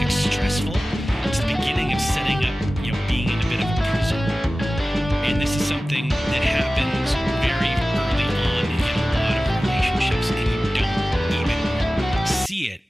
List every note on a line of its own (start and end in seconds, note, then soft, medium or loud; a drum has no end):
0.07 0.21 G1 medium
0.07 0.23 G2 medium
0.07 0.24 D3 medium
0.07 0.56 B3 medium
0.07 0.55 B4 medium
0.07 kick medium
0.07 ride medium
0.24 0.38 G1 medium
0.24 0.41 G2 medium
0.24 0.42 D3 medium
0.24 0.42 G3 medium
0.24 snare loud
0.42 0.67 G1 loud
0.42 0.58 G2 medium
0.42 0.58 D3 medium
0.42 kick loud
0.42 snare medium
0.59 0.75 G2 medium
0.59 0.75 D3 medium
0.59 snare medium
0.74 0.88 D1 loud
0.74 0.91 D2 medium
0.74 0.92 A2 loud
0.74 0.92 D3 medium
0.74 kick loud
0.74 crash loud
0.91 1.04 D1 medium
0.91 1.08 D2 medium
0.91 1.08 A2 medium
0.91 snare loud
1.08 1.21 B1 loud
1.08 1.24 D2 medium
1.08 1.25 A2 medium
1.08 1.26 D3 medium
1.08 kick loud
1.08 ride medium
1.24 1.38 D1 medium
1.24 1.41 D2 medium
1.24 1.41 A2 medium
1.24 1.41 C#4 medium
1.24 1.40 C#5 medium
1.24 snare loud
1.34 kick medium
1.40 1.68 D1 medium
1.40 1.58 D2 medium
1.40 1.59 A2 medium
1.40 1.58 D4 medium
1.40 1.55 D5 medium
1.40 kick medium
1.40 ride medium
1.55 1.91 F#4 medium
1.55 1.88 F#5 medium
1.55 snare loud
1.60 1.75 D2 loud
1.60 1.75 A2 medium
1.60 1.76 D3 loud
1.76 1.89 A1 loud
1.76 1.91 D2 medium
1.76 1.92 A2 medium
1.76 kick loud
1.76 ride medium
1.89 2.10 D1 medium
1.89 2.38 G5 loud
1.93 2.08 D2 medium
1.93 2.08 A2 medium
1.93 2.40 G4 medium
1.93 snare medium
2.08 2.35 G1 medium
2.08 2.25 G2 loud
2.08 2.25 D3 loud
2.08 2.26 G3 loud
2.08 kick loud
2.08 ride medium
2.26 2.42 G2 medium
2.26 2.42 D3 medium
2.26 snare loud
2.43 2.56 G1 loud
2.43 2.59 G2 medium
2.43 2.59 D3 loud
2.43 2.60 G3 loud
2.43 kick loud
2.43 ride medium
2.60 2.73 G1 medium
2.60 2.75 G2 medium
2.60 2.76 D3 medium
2.60 snare loud
2.68 kick medium
2.76 2.89 G1 medium
2.76 2.92 G2 medium
2.76 2.93 D3 medium
2.76 kick loud
2.76 ride medium
2.93 3.06 G1 medium
2.93 3.09 G2 medium
2.93 3.09 D3 medium
2.93 3.10 G3 loud
2.93 snare loud
3.08 3.23 G1 loud
3.08 3.26 G2 medium
3.08 3.26 D3 medium
3.08 kick loud
3.08 ride medium
3.26 3.39 A1 medium
3.26 3.43 A2 medium
3.26 3.43 E3 loud
3.26 3.44 A3 loud
3.26 snare loud
3.42 3.56 A1 medium
3.42 3.59 A2 medium
3.42 3.60 E3 loud
3.42 3.60 A3 loud
3.42 kick loud
3.42 crash loud
3.59 3.73 A1 medium
3.59 3.76 A2 medium
3.59 3.76 E3 medium
3.59 3.79 F#5 loud
3.59 snare loud
3.64 3.78 F#4 medium
3.76 3.90 G1 medium
3.76 3.93 A2 medium
3.76 3.94 E3 medium
3.76 3.94 A3 loud
3.76 kick loud
3.76 ride medium
3.81 4.11 E4 medium
3.81 4.14 E5 medium
3.93 4.06 A1 loud
3.93 4.10 A2 medium
3.93 4.10 E3 medium
3.93 snare loud
4.02 kick medium
4.10 4.35 A1 medium
4.10 4.27 A2 medium
4.10 4.27 E3 medium
4.10 4.43 C#4 medium
4.10 4.42 C#5 loud
4.10 kick medium
4.10 ride medium
4.27 4.44 A2 medium
4.27 4.45 E3 medium
4.27 4.45 A3 loud
4.27 snare loud
4.43 4.57 E2 loud
4.43 4.60 A2 medium
4.43 4.60 E3 medium
4.43 kick loud
4.43 ride medium
4.60 4.73 A1 medium
4.60 4.77 A2 medium
4.60 4.77 E3 loud
4.60 4.77 C#4 medium
4.60 4.78 C#5 medium
4.60 snare medium
4.78 5.03 G1 medium
4.78 4.94 G2 loud
4.78 4.95 D3 loud
4.78 4.95 G3 loud
4.78 5.75 D4 medium
4.78 5.75 D5 medium
4.78 kick loud
4.78 ride medium
4.94 5.10 G2 medium
4.94 5.11 D3 medium
4.94 snare loud
5.10 5.24 G1 loud
5.10 5.28 G2 loud
5.10 5.28 D3 loud
5.10 5.28 G3 loud
5.10 kick loud
5.10 ride medium
5.27 5.40 G1 medium
5.27 5.43 G2 medium
5.27 5.43 D3 medium
5.27 snare loud
5.36 kick loud
5.43 5.57 G1 medium
5.43 5.59 G2 medium
5.43 5.60 D3 loud
5.43 kick medium
5.43 ride medium
5.60 5.74 G1 medium
5.60 5.77 G2 medium
5.60 5.77 D3 medium
5.60 5.78 G3 loud
5.60 snare loud
5.78 5.93 G2 medium
5.78 5.94 D3 medium
5.95 6.10 G2 medium
5.95 6.10 D3 medium
6.10 6.25 D1 loud
6.10 6.60 D2 loud
6.10 6.61 A2 loud
6.10 6.62 D3 loud
6.10 6.43 D4 medium
6.10 6.45 D5 medium
6.10 kick loud
6.10 crash loud
6.27 6.42 D1 medium
6.27 snare loud
6.42 6.58 D1 medium
6.42 6.80 E5 medium
6.42 kick loud
6.42 ride medium
6.46 6.77 E4 medium
6.59 6.75 C2 loud
6.59 7.10 C3 medium
6.59 7.11 G3 loud
6.59 snare loud
6.64 7.12 C4 loud
6.75 6.92 A1 medium
6.75 kick loud
6.75 ride medium
6.80 7.03 C4 medium
6.80 7.06 C5 medium
6.92 7.08 C2 medium
6.92 snare loud
7.05 7.12 D4 medium
7.05 7.15 D5 medium
7.09 7.25 E1 loud
7.09 7.44 C3 medium
7.09 7.45 G3 medium
7.09 kick loud
7.09 ride medium
7.14 7.45 C4 medium
7.14 7.44 E4 medium
7.14 7.48 E5 loud
7.26 7.42 B1 medium
7.26 snare loud
7.42 7.59 A#1 medium
7.42 7.94 A#2 loud
7.42 kick loud
7.42 ride medium
7.47 7.95 F3 loud
7.47 7.96 A#3 loud
7.47 7.77 F4 medium
7.47 7.82 F5 medium
7.60 7.75 A#1 medium
7.60 snare loud
7.77 7.92 A#1 loud
7.77 8.11 E4 medium
7.77 kick loud
7.77 ride medium
7.83 8.15 E5 medium
7.94 8.09 G1 medium
7.94 8.44 G2 medium
7.94 8.45 D3 loud
7.94 8.46 G3 loud
7.94 snare loud
8.11 8.26 G1 medium
8.11 8.28 D4 medium
8.11 8.31 D5 loud
8.11 kick loud
8.11 ride medium
8.27 8.42 G1 medium
8.27 8.60 B3 medium
8.27 8.61 B4 medium
8.27 snare loud
8.45 8.60 E2 loud
8.45 8.78 G2 medium
8.45 8.79 D3 medium
8.45 8.80 G3 medium
8.45 kick loud
8.45 ride medium
8.63 8.77 E2 medium
8.63 snare loud
8.78 8.93 D1 loud
8.78 9.28 D2 medium
8.78 9.29 A2 loud
8.78 9.29 D3 loud
8.78 9.11 D4 medium
8.78 9.15 D5 loud
8.78 kick loud
8.78 crash loud
8.95 9.10 D1 medium
8.95 snare loud
9.12 9.26 D1 loud
9.12 9.45 E4 medium
9.12 kick loud
9.12 ride medium
9.18 9.49 E5 loud
9.28 9.42 C2 medium
9.28 9.78 C3 loud
9.28 9.79 G3 loud
9.28 9.79 C4 loud
9.28 snare loud
9.45 9.60 A1 medium
9.45 9.53 G4 medium
9.45 kick loud
9.45 ride medium
9.50 9.55 G5 loud
9.62 9.77 C2 medium
9.62 9.95 F#4 medium
9.62 snare loud
9.68 10.00 F#5 loud
9.79 9.93 E1 loud
9.79 10.12 C3 medium
9.79 10.13 G3 medium
9.79 10.13 C4 medium
9.79 kick loud
9.79 ride medium
9.95 10.09 C2 medium
9.95 10.03 G4 medium
9.95 snare loud
10.01 10.06 G5 loud
10.11 10.27 A#1 loud
10.11 10.62 A#2 loud
10.11 10.63 F3 loud
10.11 10.63 A#3 loud
10.11 10.75 A4 medium
10.11 10.82 A5 loud
10.11 kick loud
10.11 ride medium
10.29 10.43 A#1 medium
10.29 snare loud
10.46 10.61 A#1 medium
10.46 kick loud
10.46 ride medium
10.62 10.78 G1 medium
10.62 11.10 G2 medium
10.62 11.12 D3 loud
10.62 11.13 G3 loud
10.62 snare loud
10.79 10.94 G1 medium
10.79 11.11 G4 medium
10.79 kick loud
10.79 ride medium
10.84 11.13 G5 loud
10.97 11.11 G1 medium
10.97 snare loud
11.11 11.27 E2 medium
11.11 11.44 G2 medium
11.11 11.45 D3 medium
11.11 11.46 G3 medium
11.11 11.36 B3 medium
11.11 kick loud
11.11 ride medium
11.16 11.38 B4 loud
11.30 11.45 E2 medium
11.30 snare loud
11.45 11.61 D1 medium
11.45 11.95 D2 medium
11.45 11.96 A2 loud
11.45 11.96 D3 loud
11.45 11.77 D4 medium
11.45 11.79 D5 medium
11.45 kick loud
11.45 crash loud
11.63 11.77 D1 medium
11.63 snare loud
11.80 11.94 D1 loud
11.80 11.96 E4 medium
11.80 11.99 E5 medium
11.80 kick loud
11.80 ride medium
11.96 12.10 C2 loud
11.96 12.45 C3 medium
11.96 12.46 G3 medium
11.96 12.46 C4 loud
11.96 12.12 F#4 medium
11.96 snare loud
12.03 12.16 F#5 medium
12.12 12.27 A1 loud
12.12 12.28 G4 medium
12.12 kick loud
12.12 ride medium
12.16 12.32 G5 loud
12.29 12.44 C2 medium
12.29 12.46 F#4 medium
12.29 snare loud
12.34 12.46 F#5 loud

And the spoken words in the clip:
It's stressful. It's the beginning of setting up you know being in a bit of a prison. And this is something that happens very early on in a lot of relationships and you don't even see it.